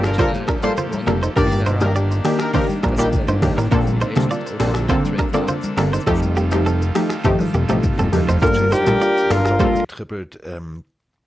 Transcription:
Already playing: analog synth bass G1, pipe organ F3 A#3 G4 A4
0.04 horn section D4 F4 A#4, finger snap, cross-stick, shaker
0.18 synth pluck G3 A#3 F4 A4, horn section D4 F4 A#4, clean electric guitar F4 C5, kick, low conga, shaker
0.34 high conga, shaker
0.48 clean electric guitar D4 A#4, finger snap, kick, cross-stick, shaker
0.63 synth pluck G3 A#3 F4 A4, horn section F4 A4 C5, clean electric guitar F4 D5, high conga, shaker
0.77 clean electric guitar F4 C5, low conga, shaker
0.93 high conga, shaker
1.07 analog synth bass F1, synth pluck G3 A#3 F4 A4, clean electric guitar D4 A#4, finger snap, cross-stick, low conga, shaker
1.23 clean electric guitar D#4 C5, shaker
1.36 analog synth bass G1, synth pluck D#3 A#3 D4 G4, pipe organ D#3 A#3 D4 G4, clean electric guitar D4 A#4, horn section G4 A#4 D5, kick, shaker
1.52 high conga, shaker
1.66 clean electric guitar D#4 C5, high conga, shaker
1.80 synth pluck D#3 A#3 D4 G4, horn section D#4 G4 A#4, finger snap, cross-stick, high conga, shaker
1.96 clean electric guitar G4 D5, shaker
2.11 shaker
2.24 synth pluck D#3 A#3 D4 G4, horn section G3 D#4 G4, finger snap, cross-stick, open hi-hat, shaker
2.39 horn section D#4 G4 A#4, finger snap, cross-stick, shaker
2.54 synth pluck D#3 A#3 D4 G4, horn section D#4 G4 A#4, clean electric guitar D#4 C5, kick, low conga, shaker
2.69 high conga, shaker
2.83 analog synth bass A#1, clean electric guitar D4 A#4, finger snap, kick, cross-stick, shaker
2.98 synth pluck D#3 A#3 D4 G4, horn section G3 D#4 G4, clean electric guitar F4 D5, high conga, shaker
3.13 kick, low conga, shaker
3.28 analog synth bass G1, clean electric guitar D#4 C5, high conga, shaker
3.42 synth pluck D#3 A#3 D4 G4, finger snap, kick, cross-stick, open hi-hat, low conga, shaker
3.57 analog synth bass A1, clean electric guitar D4 A#4, shaker
3.71 analog synth bass A#1, pipe organ C3 A4, synth pluck D3 A#3 C4 A4, clean electric guitar D4 A#4, kick, shaker
3.87 high conga, shaker
4.01 clean electric guitar D#4 C5, high conga, shaker
4.16 analog synth bass C2, synth pluck D3 A#3 C4 A4, finger snap, cross-stick, high conga, shaker
4.31 clean electric guitar F4 D5, shaker
4.47 shaker
4.59 analog synth bass A#1, synth pluck D3 A#3 C4 A4, finger snap, cross-stick, open hi-hat, shaker
4.74 finger snap, cross-stick, shaker
4.89 synth pluck D3 A#3 C4 A4, clean electric guitar F4 C5, kick, low conga, shaker
5.05 high conga, shaker
5.18 clean electric guitar D4 A#4, finger snap, kick, cross-stick, shaker
5.33 synth pluck D3 A#3 C4 A4, clean electric guitar F4 D5, high conga, shaker
5.48 clean electric guitar F4 C5, low conga, shaker
5.63 high conga, shaker
5.77 analog synth bass G1, synth pluck D3 A#3 C4 A4, clean electric guitar D4 A#4, finger snap, cross-stick, open hi-hat, low conga, shaker
5.93 clean electric guitar D#4 C5, shaker
6.07 analog synth bass F1, pipe organ D#3 G3 F4, synth pluck F3 A3 D#4 G4, clean electric guitar C4 A4, finger snap, kick, cross-stick, shaker
6.22 high conga, shaker
6.37 clean electric guitar A#3 G4, high conga, shaker
6.51 synth pluck F3 A3 D#4 G4, finger snap, cross-stick, high conga, shaker
6.66 clean electric guitar C4 A4, shaker
6.82 shaker
6.95 synth pluck F3 A3 D#4 G4, finger snap, cross-stick, open hi-hat, shaker
7.09 finger snap, cross-stick, shaker
7.24 analog synth bass G1, synth pluck F3 A3 D#4 G4, clean electric guitar C4 A4, kick, high tom, low conga, shaker
7.40 high tom, high conga, shaker
7.54 analog synth bass F1, clean electric guitar A#3 G4, mid tom, shaker
7.69 analog synth bass A1, synth pluck F3 A3 D#4 G4, clean electric guitar C4 A4, mid tom, high conga, shaker
7.83 kick, mid tom, low conga, shaker
7.99 analog synth bass F1, clean electric guitar C4 A4, mid tom, high conga, shaker
8.12 synth pluck F3 A3 D#4 G4, floor tom, open hi-hat, low conga, shaker
8.28 analog synth bass F1, clean electric guitar D#4 C5, floor tom, shaker
8.42 analog synth bass G1, synth pluck G3 A#3 F4 A4, horn section D4 F4 A#4, clean electric guitar D4 A#4, alto saxophone A#4, kick, shaker
8.58 high conga, shaker
8.72 clean electric guitar D#4 C5, alto saxophone G4, shaker
8.86 analog synth bass A#1, synth pluck G3 A#3 F4 A4, finger snap, cross-stick, high conga, shaker
9.02 clean electric guitar F4 D5, shaker
9.17 shaker
9.30 analog synth bass G1, synth pluck G3 A#3 F4 A4, alto saxophone F4, finger snap, cross-stick, open hi-hat, shaker
9.45 finger snap, cross-stick, shaker
9.59 synth pluck G3 A#3 F4 A4, alto saxophone F4, clean electric guitar F4 C5, kick, shaker
9.75 high conga, shaker

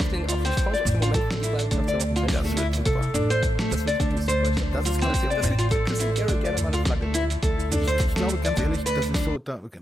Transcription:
Already playing: upright bass D2
0.00 nylon-string guitar D4, kick, snare, closed hi-hat, shaker
0.28 nylon-string guitar F4, closed hi-hat, shaker
0.45 nylon-string guitar C4, closed hi-hat, shaker
0.57 kick, closed hi-hat, shaker
0.73 nylon-string guitar D5, shaker
0.85 upright bass A1, udu, shaker
1.02 nylon-string guitar F4, closed hi-hat, shaker
1.14 nylon-string guitar A4, kick, closed hi-hat, shaker
1.31 snare, shaker
1.43 nylon-string guitar E4, closed hi-hat, shaker
1.59 closed hi-hat, shaker
1.71 upright bass D2, nylon-string guitar D4, kick, closed hi-hat, shaker
1.88 nylon-string guitar D5, shaker
2.00 closed hi-hat, shaker
2.16 nylon-string guitar F4, closed hi-hat, shaker
2.28 kick, snare, closed hi-hat, shaker
2.45 nylon-string guitar A3
2.57 nylon-string guitar E4, closed hi-hat, shaker
2.73 closed hi-hat, shaker
2.85 upright bass C2, nylon-string guitar A4, kick, closed hi-hat, shaker
3.02 shaker
3.14 upright bass A1, nylon-string guitar D4, udu, shaker
3.30 nylon-string guitar C5, closed hi-hat, shaker
3.43 kick, closed hi-hat, shaker
3.59 nylon-string guitar A3, snare, shaker
3.71 upright bass D2, closed hi-hat, shaker
3.87 nylon-string guitar D5, closed hi-hat, shaker
4.00 upright bass D2, nylon-string guitar D4, kick, closed hi-hat, shaker
4.17 shaker
4.28 nylon-string guitar C5, closed hi-hat, shaker
4.45 closed hi-hat, shaker
4.57 nylon-string guitar D4, kick, snare, closed hi-hat, shaker
4.85 nylon-string guitar F4, closed hi-hat, shaker
5.01 nylon-string guitar C4, closed hi-hat, shaker
5.14 kick, closed hi-hat, shaker
5.30 nylon-string guitar D5, shaker
5.42 upright bass A1, udu, shaker
5.59 nylon-string guitar F4, closed hi-hat, shaker
5.71 nylon-string guitar A4, kick, closed hi-hat, shaker
5.87 snare, shaker
5.99 nylon-string guitar E4, closed hi-hat, shaker
6.16 closed hi-hat, shaker
6.28 upright bass D2, nylon-string guitar D4, kick, closed hi-hat, shaker
6.45 nylon-string guitar D5, shaker
6.57 closed hi-hat, udu, shaker
6.73 nylon-string guitar F4, closed hi-hat, shaker
6.85 kick, snare, closed hi-hat, shaker
7.02 nylon-string guitar A3
7.14 nylon-string guitar E4, closed hi-hat, shaker
7.30 closed hi-hat, shaker
7.43 upright bass D2, nylon-string guitar A4, kick, closed hi-hat, shaker
7.60 shaker
7.71 nylon-string guitar D4, udu, shaker
7.87 nylon-string guitar C5, closed hi-hat, shaker
8.00 kick, closed hi-hat, shaker
8.16 nylon-string guitar A3, snare, shaker
8.29 closed hi-hat, shaker
8.45 nylon-string guitar D5, closed hi-hat, shaker
8.57 upright bass D2, nylon-string guitar D4, kick, closed hi-hat, shaker
8.74 shaker
8.86 nylon-string guitar B4, closed hi-hat, shaker
9.02 closed hi-hat, shaker
9.14 nylon-string guitar D4, kick, snare, closed hi-hat, shaker

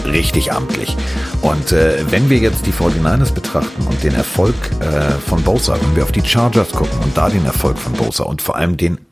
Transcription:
Already playing: 808-style bass G1, analog synth pad C4 D#4 G4 A#4, soft synth lead D#5
0.06 snare
0.15 808-style bass A#1, closed hi-hat
0.24 kick
0.33 808-style bass C2, tine electric piano C4 D#4 G4 A#4, soft synth lead C5, kick, closed hi-hat
0.43 closed hi-hat
0.51 soft synth lead A#4, snare, closed hi-hat
0.70 snare, closed hi-hat
0.88 808-style bass C2, tine electric piano C4 D#4 G4 A#4, closed hi-hat
0.97 snare
1.07 closed hi-hat
1.16 snare
1.25 open hi-hat
1.34 kick
1.43 snare, closed hi-hat
1.53 snare
1.62 closed hi-hat
1.70 kick
1.79 808-style bass C2, tine electric piano C4 D#4 G4 A#4, analog synth pad F4, kick, closed hi-hat
1.89 snare
1.98 closed hi-hat
2.07 snare
2.16 snare, closed hi-hat
2.26 snare
2.34 808-style bass C2, tine electric piano C4 D#4 G4 A#4, closed hi-hat
2.44 snare
2.53 kick, closed hi-hat
2.63 snare
2.70 808-style bass G1, closed hi-hat
2.80 snare
2.89 snare, closed hi-hat
2.98 snare
3.07 808-style bass A#1, closed hi-hat
3.17 kick
3.25 808-style bass C2, tine electric piano C4 D#4 G4 A#4, kick, closed hi-hat
3.36 closed hi-hat
3.44 snare, closed hi-hat
3.62 snare, closed hi-hat
3.80 808-style bass C2, closed hi-hat
3.90 snare
3.99 closed hi-hat
4.09 snare
4.17 snare, closed hi-hat
4.26 snare
4.35 808-style bass F2, closed hi-hat
4.45 808-style bass G1, snare, closed hi-hat
4.53 808-style bass G1, snare
4.63 closed hi-hat
4.72 808-style bass G#1, tine electric piano G#3 B3 D#4 F#4, analog synth pad B3 F#4 G#4, kick, closed hi-hat
4.81 snare
4.90 soft synth lead G#4, closed hi-hat
5.00 soft synth lead G#4, snare
5.09 snare, closed hi-hat
5.18 snare
5.27 808-style bass G#1, tine electric piano G#3 B3 D#4 F#4, closed hi-hat
5.36 snare
5.45 kick, closed hi-hat
5.55 snare
5.63 808-style bass D#2, soft synth lead B4, closed hi-hat
5.74 snare
5.81 snare, closed hi-hat
5.91 snare
6.00 808-style bass F#1, closed hi-hat
6.09 kick
6.18 808-style bass G#1, tine electric piano G#3 B3 D#4 F#4, kick, closed hi-hat
6.28 closed hi-hat
6.36 soft synth lead G#4, snare, closed hi-hat
6.46 soft synth lead G#4
6.55 snare, closed hi-hat
6.73 808-style bass G#1, tine electric piano G#3 B3 D#4 F#4, soft synth lead C#5, closed hi-hat
6.83 snare
6.92 closed hi-hat
7.01 snare
7.09 open hi-hat
7.20 kick
7.28 snare, closed hi-hat
7.37 snare
7.47 closed hi-hat
7.55 kick
7.64 808-style bass G#1, tine electric piano G#3 B3 D#4 F#4, analog synth pad A#4, kick, closed hi-hat
7.75 snare
7.84 closed hi-hat
7.94 snare
8.01 snare, closed hi-hat

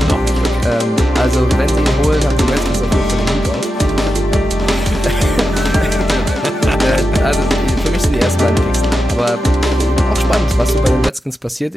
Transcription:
Already playing: felt piano C4 D4 F4 G4, ambient pad G4 D5 C6
0.01 snare, ride
0.08 sub bass A#1, kalimba G3, felt piano C4 D4 F4 G4, kick, closed hi-hat, ride
0.27 closed hi-hat, ride, cabasa
0.36 snare
0.45 snare, closed hi-hat, ride
0.63 kick, open hi-hat, ride, cabasa
0.72 snare
0.80 kalimba G4, closed hi-hat, ride
0.96 sub bass C2, felt piano C4 D4 F4 G4, kalimba D4, kick, snare, closed hi-hat, ride, cabasa
1.16 kalimba F4, snare, closed hi-hat, ride
1.24 snare
1.33 kalimba G4, open hi-hat, ride, cabasa
1.49 kalimba G3, felt piano C4 D4 F4 G4, kick, closed hi-hat, ride
1.68 sub bass A#1, closed hi-hat, ride, cabasa
1.77 snare
1.86 snare, closed hi-hat, ride
2.04 kick, open hi-hat, cabasa
2.13 snare, cabasa
2.21 kalimba G4, snare, closed hi-hat, ride
2.30 snare, ride
2.37 sub bass F1, kalimba A#3, felt piano C4 D4 F4 G4, kick, snare, closed hi-hat, ride, cabasa
2.48 sub bass F1, snare, ride
2.57 kalimba F4, snare, closed hi-hat, ride
2.66 snare, ride
2.74 kalimba G3, open hi-hat, ride, cabasa
2.83 snare
2.90 sub bass F1, kalimba G3, felt piano A3 D4 D#4 G4, ambient pad G4 A5, kick, closed hi-hat, crash, ride
3.10 closed hi-hat, ride, cabasa
3.19 snare
3.27 snare, closed hi-hat, ride
3.45 kick, open hi-hat, ride, cabasa
3.54 snare
3.63 kalimba F4, closed hi-hat, ride
3.79 sub bass G1, felt piano D#3 A3 G4 D5, kalimba D4, kick, snare, closed hi-hat, ride, cabasa
3.89 ride
3.98 snare, closed hi-hat, open hi-hat
4.07 snare
4.15 kalimba F4, open hi-hat, ride, cabasa
4.31 kalimba G3, felt piano A3 D#4 G4 D5, kick, closed hi-hat, ride
4.51 sub bass F1, closed hi-hat, ride, cabasa
4.60 snare
4.68 snare, closed hi-hat, ride
4.86 kick, open hi-hat, ride, cabasa
4.95 snare
5.04 kalimba F4, closed hi-hat, ride
5.13 ride
5.20 felt piano D#3 A3 D4 G4, kalimba D4, kick, closed hi-hat, ride, cabasa
5.39 kalimba G3, snare, closed hi-hat, ride
5.57 snare, open hi-hat, ride, cabasa
5.66 snare, ride
5.73 sub bass F1, kalimba G3, felt piano A3 D4 D#4 G4, kick, closed hi-hat, ride
5.92 closed hi-hat, ride, cabasa
6.01 snare
6.10 snare, closed hi-hat, ride
6.27 kick, open hi-hat, ride, cabasa
6.36 snare
6.45 kalimba F4, closed hi-hat, ride
6.61 sub bass G1, felt piano D#3 A3 G4 D5, kalimba D4, kick, snare, closed hi-hat, ride, cabasa
6.72 ride
6.80 kalimba D#4, snare, closed hi-hat, open hi-hat
6.89 snare
6.98 kalimba F4, open hi-hat, ride, cabasa
7.14 kalimba G3, felt piano A3 D#4 G4 D5, kick, closed hi-hat, ride
7.33 sub bass F1, closed hi-hat, ride, cabasa
7.42 snare
7.51 snare, closed hi-hat, ride
7.68 kick, open hi-hat, ride, cabasa
7.77 snare
7.86 kalimba F4, closed hi-hat, ride
7.95 snare, ride
8.04 kalimba D4, kick, closed hi-hat, ride, cabasa
8.21 sub bass F2, kalimba G3, snare, closed hi-hat, ride
8.38 felt piano A3 D4 D#4 G4, open hi-hat, ride, cabasa
8.48 ride
8.55 sub bass A#1, kalimba G3, felt piano C4 D4 F4 G4, ambient pad D5 C6, kick, closed hi-hat, ride
8.74 closed hi-hat, ride, cabasa
8.83 snare
8.92 snare, closed hi-hat, ride
9.10 kick, open hi-hat, ride, cabasa
9.19 snare
9.27 kalimba G4, closed hi-hat, ride
9.43 sub bass C2, felt piano C4 D4 F4 G4, kalimba D4, kick, snare, closed hi-hat, ride, cabasa
9.54 ride
9.63 kalimba F4, snare, closed hi-hat, open hi-hat
9.72 snare
9.80 kalimba G4, open hi-hat, ride, cabasa
9.96 kalimba G3, felt piano C4 D4 F4 G4, kick, closed hi-hat, ride
10.16 sub bass A#1, closed hi-hat, ride, cabasa
10.25 snare
10.33 snare, closed hi-hat, ride
10.51 kick, open hi-hat, ride, cabasa
10.60 snare
10.69 kalimba G4, closed hi-hat, ride
10.77 ride
10.85 felt piano C4 D4 F4 G4, kalimba D4, kick, closed hi-hat, ride, cabasa
11.04 kalimba G3, snare, closed hi-hat, ride

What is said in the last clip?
Noch nicht, okay. Ähm, also wenn sie ihn holen, haben die Redskins auf jeden Fall den Hut auf. Tut mir leid. Äh, also für mich sind die ersten beiden Picks klar. Aber äh, auch spannend, was so bei den Redskins passiert.